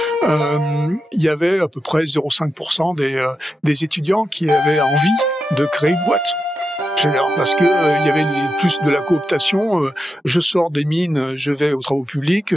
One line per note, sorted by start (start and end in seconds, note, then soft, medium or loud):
0.00 0.80 A#4 medium
0.00 0.86 A#4 medium
0.00 0.06 A#4 soft
0.07 0.12 A#4 soft
0.13 0.20 A#4 soft
0.21 0.28 A#4 soft
0.40 0.82 F5 medium
4.49 5.14 G5 medium
4.49 5.22 G5 loud
4.49 4.59 G5 medium
4.58 4.65 F5 medium
4.64 5.22 G5 medium
5.18 5.40 C5 medium
5.18 5.43 C5 medium
5.41 5.84 D5 medium
5.41 5.89 D5 medium
5.41 5.88 D5 medium
5.86 6.52 F5 medium
5.86 6.55 F5 medium
5.86 6.53 F5 medium
6.56 6.82 F5 medium
6.56 6.78 F5 medium
6.56 6.79 F5 medium
6.79 9.63 G3 medium
6.79 7.30 F5 medium
6.79 9.64 G5 medium
6.79 9.61 G5 medium
7.28 9.16 D4 soft
7.28 7.62 F#5 medium
7.62 9.59 G5 medium
7.74 9.64 G4 soft
8.21 10.12 A#4 soft
8.67 10.19 D5 soft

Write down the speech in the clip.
euh, il y avait à peu près 0,5% des, euh, des étudiants qui avaient envie de créer une boîte parce que euh, il y avait plus de la cooptation. Euh, je sors des mines, je vais aux travaux publics.